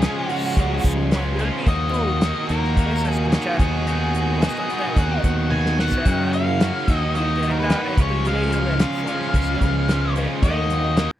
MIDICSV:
0, 0, Header, 1, 6, 480
1, 0, Start_track
1, 0, Tempo, 547445
1, 1467, Time_signature, 4, 2, 24, 8
1, 9745, End_track
2, 0, Start_track
2, 0, Title_t, "Lead electric guitar"
2, 0, Program_c, 0, 29
2, 3901, Note_on_c, 0, 75, 82
2, 4354, Note_off_c, 0, 75, 0
2, 4375, Note_on_c, 0, 78, 63
2, 4592, Note_off_c, 0, 78, 0
2, 4602, Note_on_c, 0, 78, 69
2, 4832, Note_off_c, 0, 78, 0
2, 9745, End_track
3, 0, Start_track
3, 0, Title_t, "Lead electric guitar"
3, 0, Program_c, 1, 29
3, 0, Note_on_c, 1, 68, 64
3, 240, Note_off_c, 1, 68, 0
3, 240, Note_on_c, 1, 66, 64
3, 715, Note_off_c, 1, 66, 0
3, 1471, Note_on_c, 1, 75, 94
3, 2156, Note_off_c, 1, 75, 0
3, 2168, Note_on_c, 1, 70, 79
3, 2712, Note_off_c, 1, 70, 0
3, 2712, Note_on_c, 1, 68, 79
3, 2878, Note_off_c, 1, 68, 0
3, 2882, Note_on_c, 1, 68, 73
3, 3131, Note_off_c, 1, 68, 0
3, 3142, Note_on_c, 1, 68, 69
3, 4554, Note_off_c, 1, 68, 0
3, 4826, Note_on_c, 1, 80, 84
3, 5078, Note_off_c, 1, 80, 0
3, 5086, Note_on_c, 1, 78, 75
3, 5528, Note_off_c, 1, 78, 0
3, 5557, Note_on_c, 1, 77, 80
3, 6091, Note_off_c, 1, 77, 0
3, 6091, Note_on_c, 1, 75, 80
3, 6277, Note_off_c, 1, 75, 0
3, 6277, Note_on_c, 1, 75, 73
3, 6579, Note_on_c, 1, 70, 52
3, 6583, Note_off_c, 1, 75, 0
3, 6638, Note_off_c, 1, 70, 0
3, 6656, Note_on_c, 1, 71, 69
3, 6981, Note_off_c, 1, 71, 0
3, 7023, Note_on_c, 1, 73, 62
3, 7249, Note_on_c, 1, 77, 79
3, 7255, Note_off_c, 1, 73, 0
3, 7718, Note_off_c, 1, 77, 0
3, 7729, Note_on_c, 1, 77, 73
3, 8881, Note_off_c, 1, 77, 0
3, 9146, Note_on_c, 1, 75, 78
3, 9745, Note_off_c, 1, 75, 0
3, 9745, End_track
4, 0, Start_track
4, 0, Title_t, "Overdriven electric guitar"
4, 0, Program_c, 2, 29
4, 18, Note_on_c, 2, 49, 69
4, 24, Note_on_c, 2, 53, 68
4, 25, Note_on_c, 2, 56, 71
4, 33, Note_on_c, 2, 61, 76
4, 36, Note_on_c, 2, 65, 72
4, 249, Note_off_c, 2, 49, 0
4, 254, Note_off_c, 2, 53, 0
4, 258, Note_off_c, 2, 56, 0
4, 259, Note_on_c, 2, 49, 65
4, 261, Note_off_c, 2, 61, 0
4, 265, Note_on_c, 2, 53, 64
4, 268, Note_on_c, 2, 56, 76
4, 270, Note_off_c, 2, 65, 0
4, 271, Note_on_c, 2, 61, 71
4, 280, Note_on_c, 2, 65, 74
4, 493, Note_off_c, 2, 49, 0
4, 496, Note_off_c, 2, 53, 0
4, 499, Note_off_c, 2, 56, 0
4, 504, Note_on_c, 2, 49, 84
4, 505, Note_off_c, 2, 61, 0
4, 507, Note_on_c, 2, 53, 80
4, 508, Note_off_c, 2, 65, 0
4, 510, Note_on_c, 2, 56, 78
4, 515, Note_on_c, 2, 61, 90
4, 519, Note_on_c, 2, 65, 84
4, 968, Note_off_c, 2, 49, 0
4, 979, Note_on_c, 2, 49, 60
4, 981, Note_off_c, 2, 53, 0
4, 982, Note_off_c, 2, 56, 0
4, 986, Note_off_c, 2, 61, 0
4, 990, Note_off_c, 2, 65, 0
4, 991, Note_on_c, 2, 53, 62
4, 993, Note_on_c, 2, 56, 72
4, 997, Note_on_c, 2, 61, 73
4, 1001, Note_on_c, 2, 65, 65
4, 1206, Note_off_c, 2, 49, 0
4, 1212, Note_off_c, 2, 53, 0
4, 1216, Note_off_c, 2, 56, 0
4, 1217, Note_on_c, 2, 49, 71
4, 1222, Note_on_c, 2, 53, 75
4, 1225, Note_off_c, 2, 61, 0
4, 1226, Note_off_c, 2, 65, 0
4, 1226, Note_on_c, 2, 56, 74
4, 1235, Note_on_c, 2, 61, 85
4, 1236, Note_on_c, 2, 65, 81
4, 1448, Note_off_c, 2, 49, 0
4, 1450, Note_off_c, 2, 53, 0
4, 1452, Note_off_c, 2, 56, 0
4, 1457, Note_off_c, 2, 61, 0
4, 1457, Note_off_c, 2, 65, 0
4, 1465, Note_on_c, 2, 51, 94
4, 1472, Note_on_c, 2, 58, 91
4, 1478, Note_on_c, 2, 63, 86
4, 1483, Note_on_c, 2, 66, 93
4, 1948, Note_off_c, 2, 51, 0
4, 1951, Note_off_c, 2, 58, 0
4, 1952, Note_on_c, 2, 51, 71
4, 1961, Note_off_c, 2, 63, 0
4, 1961, Note_on_c, 2, 58, 69
4, 1965, Note_on_c, 2, 63, 82
4, 1967, Note_off_c, 2, 66, 0
4, 1970, Note_on_c, 2, 66, 83
4, 2194, Note_off_c, 2, 58, 0
4, 2196, Note_off_c, 2, 51, 0
4, 2199, Note_on_c, 2, 51, 59
4, 2204, Note_off_c, 2, 63, 0
4, 2205, Note_on_c, 2, 58, 76
4, 2207, Note_on_c, 2, 63, 74
4, 2209, Note_off_c, 2, 66, 0
4, 2212, Note_on_c, 2, 66, 74
4, 2432, Note_off_c, 2, 51, 0
4, 2436, Note_off_c, 2, 58, 0
4, 2441, Note_off_c, 2, 63, 0
4, 2442, Note_on_c, 2, 51, 73
4, 2446, Note_on_c, 2, 58, 92
4, 2452, Note_on_c, 2, 63, 79
4, 2455, Note_off_c, 2, 66, 0
4, 2459, Note_on_c, 2, 66, 87
4, 2906, Note_off_c, 2, 51, 0
4, 2913, Note_off_c, 2, 58, 0
4, 2916, Note_on_c, 2, 51, 61
4, 2919, Note_off_c, 2, 63, 0
4, 2923, Note_on_c, 2, 58, 68
4, 2929, Note_off_c, 2, 66, 0
4, 2930, Note_on_c, 2, 63, 72
4, 2933, Note_on_c, 2, 66, 82
4, 3140, Note_off_c, 2, 51, 0
4, 3144, Note_off_c, 2, 58, 0
4, 3147, Note_off_c, 2, 63, 0
4, 3157, Note_on_c, 2, 51, 81
4, 3159, Note_on_c, 2, 59, 79
4, 3163, Note_on_c, 2, 63, 91
4, 3165, Note_off_c, 2, 66, 0
4, 3169, Note_on_c, 2, 66, 86
4, 3379, Note_off_c, 2, 51, 0
4, 3386, Note_off_c, 2, 59, 0
4, 3388, Note_off_c, 2, 63, 0
4, 3389, Note_on_c, 2, 51, 88
4, 3397, Note_on_c, 2, 59, 82
4, 3399, Note_on_c, 2, 63, 85
4, 3400, Note_off_c, 2, 66, 0
4, 3403, Note_on_c, 2, 66, 92
4, 3853, Note_off_c, 2, 51, 0
4, 3863, Note_off_c, 2, 63, 0
4, 3864, Note_off_c, 2, 59, 0
4, 3864, Note_on_c, 2, 51, 65
4, 3874, Note_on_c, 2, 59, 67
4, 3874, Note_on_c, 2, 63, 72
4, 3877, Note_off_c, 2, 66, 0
4, 3880, Note_on_c, 2, 66, 71
4, 4099, Note_off_c, 2, 51, 0
4, 4108, Note_off_c, 2, 59, 0
4, 4110, Note_on_c, 2, 51, 66
4, 4111, Note_off_c, 2, 63, 0
4, 4116, Note_off_c, 2, 66, 0
4, 4118, Note_on_c, 2, 59, 64
4, 4121, Note_on_c, 2, 63, 67
4, 4127, Note_on_c, 2, 66, 77
4, 4335, Note_off_c, 2, 51, 0
4, 4345, Note_off_c, 2, 59, 0
4, 4345, Note_on_c, 2, 51, 85
4, 4350, Note_off_c, 2, 63, 0
4, 4351, Note_off_c, 2, 66, 0
4, 4355, Note_on_c, 2, 59, 78
4, 4360, Note_on_c, 2, 63, 90
4, 4361, Note_on_c, 2, 66, 83
4, 4813, Note_off_c, 2, 51, 0
4, 4817, Note_off_c, 2, 59, 0
4, 4824, Note_on_c, 2, 51, 63
4, 4825, Note_off_c, 2, 66, 0
4, 4827, Note_off_c, 2, 63, 0
4, 4828, Note_on_c, 2, 59, 70
4, 4836, Note_on_c, 2, 66, 64
4, 4838, Note_on_c, 2, 63, 62
4, 5059, Note_off_c, 2, 51, 0
4, 5063, Note_off_c, 2, 59, 0
4, 5068, Note_off_c, 2, 63, 0
4, 5069, Note_on_c, 2, 51, 64
4, 5073, Note_off_c, 2, 66, 0
4, 5073, Note_on_c, 2, 59, 84
4, 5079, Note_on_c, 2, 63, 82
4, 5084, Note_on_c, 2, 66, 78
4, 5298, Note_off_c, 2, 51, 0
4, 5300, Note_off_c, 2, 59, 0
4, 5303, Note_off_c, 2, 63, 0
4, 5304, Note_on_c, 2, 42, 89
4, 5305, Note_off_c, 2, 66, 0
4, 5313, Note_on_c, 2, 49, 88
4, 5315, Note_on_c, 2, 54, 77
4, 5319, Note_on_c, 2, 58, 94
4, 5326, Note_on_c, 2, 61, 88
4, 5329, Note_on_c, 2, 66, 82
4, 5783, Note_off_c, 2, 42, 0
4, 5788, Note_off_c, 2, 49, 0
4, 5794, Note_off_c, 2, 54, 0
4, 5794, Note_on_c, 2, 42, 60
4, 5799, Note_off_c, 2, 58, 0
4, 5799, Note_on_c, 2, 49, 70
4, 5804, Note_off_c, 2, 61, 0
4, 5805, Note_on_c, 2, 54, 83
4, 5810, Note_off_c, 2, 66, 0
4, 5810, Note_on_c, 2, 58, 74
4, 5815, Note_on_c, 2, 61, 73
4, 5820, Note_on_c, 2, 66, 79
4, 6020, Note_off_c, 2, 42, 0
4, 6023, Note_off_c, 2, 49, 0
4, 6026, Note_off_c, 2, 54, 0
4, 6028, Note_off_c, 2, 58, 0
4, 6031, Note_off_c, 2, 61, 0
4, 6033, Note_off_c, 2, 66, 0
4, 6035, Note_on_c, 2, 51, 78
4, 6037, Note_on_c, 2, 58, 83
4, 6045, Note_on_c, 2, 63, 77
4, 6048, Note_on_c, 2, 66, 81
4, 6263, Note_off_c, 2, 51, 0
4, 6273, Note_off_c, 2, 58, 0
4, 6273, Note_on_c, 2, 51, 82
4, 6278, Note_off_c, 2, 63, 0
4, 6280, Note_off_c, 2, 66, 0
4, 6284, Note_on_c, 2, 58, 82
4, 6288, Note_on_c, 2, 63, 90
4, 6291, Note_on_c, 2, 66, 91
4, 6742, Note_off_c, 2, 51, 0
4, 6749, Note_off_c, 2, 58, 0
4, 6752, Note_off_c, 2, 63, 0
4, 6752, Note_on_c, 2, 51, 66
4, 6760, Note_off_c, 2, 66, 0
4, 6760, Note_on_c, 2, 58, 65
4, 6763, Note_on_c, 2, 63, 70
4, 6770, Note_on_c, 2, 66, 76
4, 6979, Note_off_c, 2, 51, 0
4, 6983, Note_off_c, 2, 58, 0
4, 6984, Note_off_c, 2, 63, 0
4, 6988, Note_off_c, 2, 66, 0
4, 6996, Note_on_c, 2, 49, 83
4, 7002, Note_on_c, 2, 53, 92
4, 7008, Note_on_c, 2, 56, 87
4, 7009, Note_on_c, 2, 61, 99
4, 7015, Note_on_c, 2, 65, 86
4, 7229, Note_off_c, 2, 49, 0
4, 7235, Note_off_c, 2, 53, 0
4, 7237, Note_off_c, 2, 56, 0
4, 7239, Note_on_c, 2, 49, 85
4, 7244, Note_off_c, 2, 61, 0
4, 7246, Note_on_c, 2, 53, 80
4, 7248, Note_on_c, 2, 56, 89
4, 7250, Note_off_c, 2, 65, 0
4, 7255, Note_on_c, 2, 61, 91
4, 7261, Note_on_c, 2, 65, 83
4, 7704, Note_off_c, 2, 49, 0
4, 7714, Note_off_c, 2, 53, 0
4, 7714, Note_on_c, 2, 49, 74
4, 7715, Note_off_c, 2, 56, 0
4, 7723, Note_off_c, 2, 61, 0
4, 7725, Note_off_c, 2, 65, 0
4, 7725, Note_on_c, 2, 53, 75
4, 7726, Note_on_c, 2, 56, 77
4, 7733, Note_on_c, 2, 61, 73
4, 7736, Note_on_c, 2, 65, 76
4, 7935, Note_off_c, 2, 49, 0
4, 7943, Note_off_c, 2, 53, 0
4, 7945, Note_on_c, 2, 49, 68
4, 7947, Note_off_c, 2, 56, 0
4, 7949, Note_off_c, 2, 61, 0
4, 7953, Note_off_c, 2, 65, 0
4, 7954, Note_on_c, 2, 53, 72
4, 7957, Note_on_c, 2, 56, 69
4, 7960, Note_on_c, 2, 61, 79
4, 7964, Note_on_c, 2, 65, 76
4, 8181, Note_off_c, 2, 49, 0
4, 8189, Note_off_c, 2, 53, 0
4, 8190, Note_off_c, 2, 56, 0
4, 8192, Note_on_c, 2, 49, 95
4, 8193, Note_off_c, 2, 61, 0
4, 8200, Note_on_c, 2, 53, 89
4, 8201, Note_off_c, 2, 65, 0
4, 8201, Note_on_c, 2, 56, 82
4, 8204, Note_on_c, 2, 61, 82
4, 8211, Note_on_c, 2, 65, 84
4, 8657, Note_off_c, 2, 49, 0
4, 8664, Note_off_c, 2, 56, 0
4, 8666, Note_off_c, 2, 53, 0
4, 8668, Note_on_c, 2, 49, 69
4, 8673, Note_off_c, 2, 61, 0
4, 8674, Note_off_c, 2, 65, 0
4, 8675, Note_on_c, 2, 56, 70
4, 8676, Note_on_c, 2, 53, 76
4, 8684, Note_on_c, 2, 61, 77
4, 8685, Note_on_c, 2, 65, 74
4, 8897, Note_off_c, 2, 49, 0
4, 8903, Note_off_c, 2, 53, 0
4, 8906, Note_off_c, 2, 56, 0
4, 8908, Note_off_c, 2, 61, 0
4, 8908, Note_on_c, 2, 49, 80
4, 8914, Note_on_c, 2, 53, 76
4, 8917, Note_on_c, 2, 56, 80
4, 8918, Note_on_c, 2, 61, 85
4, 8920, Note_off_c, 2, 65, 0
4, 8930, Note_on_c, 2, 65, 94
4, 9132, Note_off_c, 2, 49, 0
4, 9136, Note_off_c, 2, 53, 0
4, 9137, Note_off_c, 2, 56, 0
4, 9138, Note_off_c, 2, 61, 0
4, 9142, Note_on_c, 2, 51, 97
4, 9144, Note_off_c, 2, 65, 0
4, 9152, Note_on_c, 2, 58, 91
4, 9156, Note_on_c, 2, 63, 79
4, 9162, Note_on_c, 2, 66, 97
4, 9608, Note_off_c, 2, 51, 0
4, 9612, Note_off_c, 2, 58, 0
4, 9618, Note_off_c, 2, 63, 0
4, 9618, Note_on_c, 2, 51, 65
4, 9622, Note_on_c, 2, 58, 72
4, 9625, Note_off_c, 2, 66, 0
4, 9628, Note_on_c, 2, 63, 73
4, 9636, Note_on_c, 2, 66, 87
4, 9745, Note_off_c, 2, 51, 0
4, 9745, Note_off_c, 2, 58, 0
4, 9745, Note_off_c, 2, 63, 0
4, 9745, Note_off_c, 2, 66, 0
4, 9745, End_track
5, 0, Start_track
5, 0, Title_t, "Fingered electric bass"
5, 0, Program_c, 3, 33
5, 496, Note_on_c, 3, 37, 76
5, 688, Note_off_c, 3, 37, 0
5, 738, Note_on_c, 3, 37, 76
5, 1308, Note_off_c, 3, 37, 0
5, 1461, Note_on_c, 3, 39, 95
5, 2030, Note_off_c, 3, 39, 0
5, 2191, Note_on_c, 3, 39, 74
5, 2946, Note_off_c, 3, 39, 0
5, 3152, Note_on_c, 3, 39, 69
5, 3907, Note_off_c, 3, 39, 0
5, 4353, Note_on_c, 3, 39, 68
5, 4542, Note_off_c, 3, 39, 0
5, 4594, Note_on_c, 3, 39, 72
5, 5160, Note_off_c, 3, 39, 0
5, 5311, Note_on_c, 3, 42, 106
5, 5878, Note_off_c, 3, 42, 0
5, 6034, Note_on_c, 3, 39, 64
5, 6787, Note_off_c, 3, 39, 0
5, 6992, Note_on_c, 3, 37, 70
5, 7745, Note_off_c, 3, 37, 0
5, 8193, Note_on_c, 3, 37, 76
5, 8380, Note_off_c, 3, 37, 0
5, 8430, Note_on_c, 3, 37, 73
5, 8993, Note_off_c, 3, 37, 0
5, 9143, Note_on_c, 3, 39, 106
5, 9706, Note_off_c, 3, 39, 0
5, 9745, End_track
6, 0, Start_track
6, 0, Title_t, "Drums"
6, 15, Note_on_c, 9, 42, 81
6, 22, Note_on_c, 9, 38, 94
6, 103, Note_off_c, 9, 42, 0
6, 110, Note_off_c, 9, 38, 0
6, 258, Note_on_c, 9, 42, 54
6, 346, Note_off_c, 9, 42, 0
6, 498, Note_on_c, 9, 42, 67
6, 499, Note_on_c, 9, 36, 76
6, 586, Note_off_c, 9, 36, 0
6, 586, Note_off_c, 9, 42, 0
6, 735, Note_on_c, 9, 42, 50
6, 739, Note_on_c, 9, 36, 62
6, 823, Note_off_c, 9, 42, 0
6, 826, Note_off_c, 9, 36, 0
6, 976, Note_on_c, 9, 42, 58
6, 983, Note_on_c, 9, 38, 94
6, 1064, Note_off_c, 9, 42, 0
6, 1071, Note_off_c, 9, 38, 0
6, 1218, Note_on_c, 9, 42, 45
6, 1306, Note_off_c, 9, 42, 0
6, 1459, Note_on_c, 9, 42, 66
6, 1461, Note_on_c, 9, 36, 87
6, 1547, Note_off_c, 9, 42, 0
6, 1549, Note_off_c, 9, 36, 0
6, 1698, Note_on_c, 9, 42, 53
6, 1786, Note_off_c, 9, 42, 0
6, 1939, Note_on_c, 9, 42, 72
6, 1946, Note_on_c, 9, 38, 105
6, 2027, Note_off_c, 9, 42, 0
6, 2034, Note_off_c, 9, 38, 0
6, 2184, Note_on_c, 9, 42, 55
6, 2271, Note_off_c, 9, 42, 0
6, 2315, Note_on_c, 9, 38, 28
6, 2403, Note_off_c, 9, 38, 0
6, 2427, Note_on_c, 9, 36, 79
6, 2429, Note_on_c, 9, 42, 65
6, 2515, Note_off_c, 9, 36, 0
6, 2517, Note_off_c, 9, 42, 0
6, 2671, Note_on_c, 9, 42, 54
6, 2758, Note_off_c, 9, 42, 0
6, 2910, Note_on_c, 9, 42, 71
6, 2917, Note_on_c, 9, 38, 86
6, 2997, Note_off_c, 9, 42, 0
6, 3004, Note_off_c, 9, 38, 0
6, 3151, Note_on_c, 9, 36, 84
6, 3153, Note_on_c, 9, 42, 58
6, 3238, Note_off_c, 9, 36, 0
6, 3241, Note_off_c, 9, 42, 0
6, 3392, Note_on_c, 9, 42, 74
6, 3480, Note_off_c, 9, 42, 0
6, 3634, Note_on_c, 9, 42, 54
6, 3722, Note_off_c, 9, 42, 0
6, 3874, Note_on_c, 9, 42, 77
6, 3882, Note_on_c, 9, 38, 104
6, 3962, Note_off_c, 9, 42, 0
6, 3969, Note_off_c, 9, 38, 0
6, 4117, Note_on_c, 9, 42, 54
6, 4204, Note_off_c, 9, 42, 0
6, 4353, Note_on_c, 9, 36, 82
6, 4353, Note_on_c, 9, 42, 74
6, 4440, Note_off_c, 9, 36, 0
6, 4441, Note_off_c, 9, 42, 0
6, 4593, Note_on_c, 9, 36, 62
6, 4593, Note_on_c, 9, 42, 53
6, 4681, Note_off_c, 9, 36, 0
6, 4681, Note_off_c, 9, 42, 0
6, 4836, Note_on_c, 9, 48, 48
6, 4924, Note_off_c, 9, 48, 0
6, 4961, Note_on_c, 9, 38, 55
6, 5049, Note_off_c, 9, 38, 0
6, 5079, Note_on_c, 9, 38, 71
6, 5167, Note_off_c, 9, 38, 0
6, 5189, Note_on_c, 9, 43, 73
6, 5276, Note_off_c, 9, 43, 0
6, 5307, Note_on_c, 9, 42, 66
6, 5311, Note_on_c, 9, 36, 77
6, 5395, Note_off_c, 9, 42, 0
6, 5398, Note_off_c, 9, 36, 0
6, 5551, Note_on_c, 9, 42, 49
6, 5638, Note_off_c, 9, 42, 0
6, 5790, Note_on_c, 9, 42, 69
6, 5797, Note_on_c, 9, 38, 106
6, 5877, Note_off_c, 9, 42, 0
6, 5884, Note_off_c, 9, 38, 0
6, 6031, Note_on_c, 9, 36, 87
6, 6032, Note_on_c, 9, 42, 55
6, 6119, Note_off_c, 9, 36, 0
6, 6119, Note_off_c, 9, 42, 0
6, 6269, Note_on_c, 9, 42, 60
6, 6357, Note_off_c, 9, 42, 0
6, 6510, Note_on_c, 9, 42, 53
6, 6598, Note_off_c, 9, 42, 0
6, 6748, Note_on_c, 9, 42, 69
6, 6755, Note_on_c, 9, 38, 94
6, 6836, Note_off_c, 9, 42, 0
6, 6843, Note_off_c, 9, 38, 0
6, 6992, Note_on_c, 9, 36, 94
6, 6993, Note_on_c, 9, 42, 57
6, 7079, Note_off_c, 9, 36, 0
6, 7080, Note_off_c, 9, 42, 0
6, 7233, Note_on_c, 9, 42, 73
6, 7321, Note_off_c, 9, 42, 0
6, 7471, Note_on_c, 9, 42, 55
6, 7559, Note_off_c, 9, 42, 0
6, 7710, Note_on_c, 9, 42, 83
6, 7717, Note_on_c, 9, 38, 108
6, 7798, Note_off_c, 9, 42, 0
6, 7805, Note_off_c, 9, 38, 0
6, 7954, Note_on_c, 9, 42, 60
6, 8041, Note_off_c, 9, 42, 0
6, 8078, Note_on_c, 9, 38, 28
6, 8166, Note_off_c, 9, 38, 0
6, 8189, Note_on_c, 9, 36, 83
6, 8190, Note_on_c, 9, 42, 70
6, 8277, Note_off_c, 9, 36, 0
6, 8278, Note_off_c, 9, 42, 0
6, 8427, Note_on_c, 9, 36, 59
6, 8431, Note_on_c, 9, 42, 52
6, 8515, Note_off_c, 9, 36, 0
6, 8519, Note_off_c, 9, 42, 0
6, 8667, Note_on_c, 9, 42, 68
6, 8674, Note_on_c, 9, 38, 84
6, 8755, Note_off_c, 9, 42, 0
6, 8762, Note_off_c, 9, 38, 0
6, 8905, Note_on_c, 9, 42, 54
6, 8992, Note_off_c, 9, 42, 0
6, 9141, Note_on_c, 9, 36, 85
6, 9141, Note_on_c, 9, 42, 70
6, 9229, Note_off_c, 9, 36, 0
6, 9229, Note_off_c, 9, 42, 0
6, 9382, Note_on_c, 9, 42, 51
6, 9470, Note_off_c, 9, 42, 0
6, 9616, Note_on_c, 9, 42, 66
6, 9623, Note_on_c, 9, 38, 102
6, 9703, Note_off_c, 9, 42, 0
6, 9710, Note_off_c, 9, 38, 0
6, 9745, End_track
0, 0, End_of_file